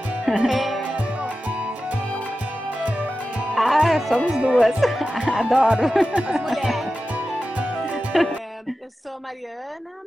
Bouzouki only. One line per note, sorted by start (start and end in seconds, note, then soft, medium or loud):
0.03 0.35 G2 medium
0.03 0.36 E3 medium
0.03 0.36 C4 medium
0.03 0.38 G4 medium
0.36 0.50 G2 medium
0.36 0.50 E3 medium
0.36 0.51 C4 medium
0.36 0.52 G4 medium
0.51 0.82 G2 medium
0.51 0.84 E3 medium
0.51 0.84 C4 medium
0.51 0.85 G4 medium
0.83 0.98 G2 medium
0.83 0.98 E3 medium
0.83 0.99 C4 medium
0.83 1.00 G4 medium
0.98 1.28 A2 medium
0.98 1.30 D3 medium
0.98 1.29 A3 medium
0.98 1.31 F#4 medium
1.29 1.42 A2 medium
1.29 1.43 D3 medium
1.29 1.44 A3 medium
1.29 1.44 F#4 medium
1.43 1.74 A2 medium
1.43 1.76 D3 medium
1.43 1.76 A3 medium
1.43 1.76 F#4 medium
1.76 1.91 A2 medium
1.76 1.90 D3 medium
1.76 1.92 A3 medium
1.76 1.92 F#4 medium
1.91 2.23 G2 medium
1.91 2.25 D3 medium
1.91 2.25 B3 medium
1.91 2.25 G4 medium
2.24 2.38 G2 medium
2.24 2.38 D3 medium
2.24 2.40 B3 medium
2.24 2.39 G4 medium
2.39 2.71 G2 medium
2.39 2.72 D3 medium
2.39 2.72 B3 medium
2.39 2.73 G4 medium
2.72 2.85 G2 medium
2.72 2.86 D3 soft
2.72 2.86 B3 medium
2.72 2.86 G4 medium
2.85 3.17 A2 medium
2.85 3.20 D3 medium
2.85 3.19 B3 medium
2.85 3.20 G4 medium
3.19 3.32 A2 medium
3.19 3.32 D3 medium
3.19 3.33 B3 medium
3.19 3.33 G4 medium
3.33 3.64 A2 medium
3.33 3.66 D3 medium
3.33 3.66 B3 medium
3.33 3.67 G4 medium
3.65 3.78 A2 soft
3.65 3.80 D3 medium
3.65 3.81 B3 medium
3.65 3.82 G4 medium
3.80 4.11 A2 medium
3.80 4.12 D3 medium
3.80 4.13 A3 medium
3.80 4.13 F#4 medium
4.12 4.26 A2 medium
4.12 4.27 D3 medium
4.12 4.28 A3 medium
4.12 4.28 F#4 medium
4.27 4.58 A2 medium
4.27 4.60 D3 medium
4.27 4.60 A3 medium
4.27 4.61 F#4 medium
4.60 4.74 A2 medium
4.60 4.74 D3 medium
4.60 4.75 A3 medium
4.60 4.76 F#4 medium
4.75 5.05 G2 medium
4.75 5.07 D3 medium
4.75 5.07 C4 medium
4.75 5.08 E4 medium
5.06 5.19 G2 medium
5.06 5.20 D3 medium
5.06 5.20 C4 medium
5.06 5.21 E4 medium
5.20 5.53 G2 medium
5.20 5.55 D3 medium
5.20 5.54 C4 medium
5.20 5.55 E4 medium
5.55 5.70 G2 medium
5.55 5.69 D3 medium
5.55 5.70 C4 medium
5.55 5.71 E4 medium
5.70 5.99 A2 medium
5.70 6.00 D3 medium
5.70 6.01 A3 medium
5.70 6.03 F#4 medium
6.00 6.14 A2 medium
6.00 6.15 D3 medium
6.00 6.16 A3 medium
6.00 6.16 F#4 medium
6.16 6.47 A2 medium
6.16 6.47 D3 medium
6.16 6.48 A3 medium
6.16 6.49 F#4 medium
6.48 6.61 A2 medium
6.48 6.63 D3 medium
6.48 6.64 A3 medium
6.48 6.63 F#4 medium
6.62 6.93 A2 medium
6.62 6.95 E3 medium
6.62 6.95 D4 medium
6.62 6.96 F#4 medium
6.95 7.07 A2 medium
6.95 7.07 E3 medium
6.95 7.08 D4 medium
6.95 7.09 F#4 medium
7.08 7.40 A2 medium
7.08 7.41 E3 medium
7.08 7.42 D4 medium
7.08 7.42 F#4 medium
7.42 7.55 A2 medium
7.42 7.55 E3 medium
7.42 7.56 D4 medium
7.42 7.57 F#4 medium
7.55 7.87 G2 medium
7.55 7.88 E3 medium
7.55 7.89 C4 medium
7.55 7.90 G4 medium
7.88 8.03 G2 medium
7.88 8.03 E3 medium
7.88 8.03 C4 medium
7.88 8.05 G4 medium
8.04 8.33 G2 medium
8.04 8.34 E3 medium
8.04 8.35 C4 medium
8.04 8.36 G4 loud
8.34 8.38 G2 medium